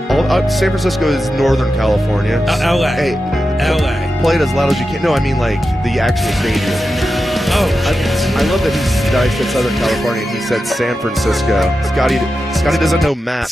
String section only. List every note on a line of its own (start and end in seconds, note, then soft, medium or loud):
0.00 3.75 G#4 medium
0.10 3.75 C3 medium
0.10 7.44 F#3 medium
0.10 3.75 D#4 medium
3.78 7.44 D#3 medium
3.78 11.13 A#3 medium
3.78 5.61 F5 medium
5.62 7.46 D#4 medium
7.48 11.14 C#3 medium
7.48 11.13 G#3 medium
7.48 11.13 F4 medium
11.17 13.08 G#3 medium
11.17 13.08 C#4 medium
11.17 13.08 F4 medium
11.17 13.08 C5 medium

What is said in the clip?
All, uh, San Francisco is Northern California. Uh, LA. Hey, pl- LA. Play it as loud as you can. No, I mean like the actual stadium. Oh, I, I love that he that I said Southern California. He said San Francisco. Scotty Scotty doesn't know maps.